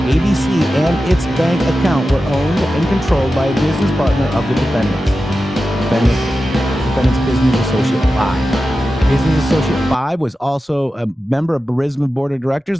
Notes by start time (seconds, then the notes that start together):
Already playing: C3 G3 C4
0.12 C2 C3 G3 C4, kick, ride
0.36 G3 C4, ride
0.60 G2 C3 G3 C4, snare, ride
0.84 C2 G3 C4, ride
1.10 C2, kick, ride
1.35 C3 G3 C4, ride
1.59 C2 C3 G3 C4, snare, ride
1.85 ride
2.08 G1 G2 D3 G3, kick, ride
2.33 G1 D3 G3, ride
2.57 E2 G2 D3 G3, snare, ride
2.82 B1 D3 G3, ride
3.08 E1, kick, ride
3.32 D3 G3, ride
3.56 G1 G2 D3 G3, snare, ride
3.81 G1, ride
4.06 G1 G2 D3 G3, kick, ride
4.31 D3 G3, ride
4.55 D2 G2 D3 G3, snare, ride
4.79 G1 D3 G3, ride
5.06 G1, kick, ride
5.29 G2 D3 G3, ride
5.54 G1 G2 D3 G3, snare, ride
5.80 snare
5.92 snare
6.03 C2 C3 G3 C4, kick, crash
6.30 C2, open hi-hat
6.53 C2 C3 G3 C4, snare, open hi-hat
6.79 C2, open hi-hat
7.02 C2 C3 G3 C4, kick, open hi-hat
7.27 C2 G3 C4, open hi-hat
7.53 G1, snare, open hi-hat
7.77 C3 G3 C4, open hi-hat
8.02 C2 C3 G3 C4, kick, open hi-hat
8.27 C2, open hi-hat
8.50 C2 C3 G3 C4, snare, open hi-hat
8.76 C2, open hi-hat
8.99 C2 C3 G3 C4, kick, open hi-hat
9.24 C2 G3 C4, open hi-hat
9.49 G1, snare, open hi-hat
9.74 F#1 G3 C4, open hi-hat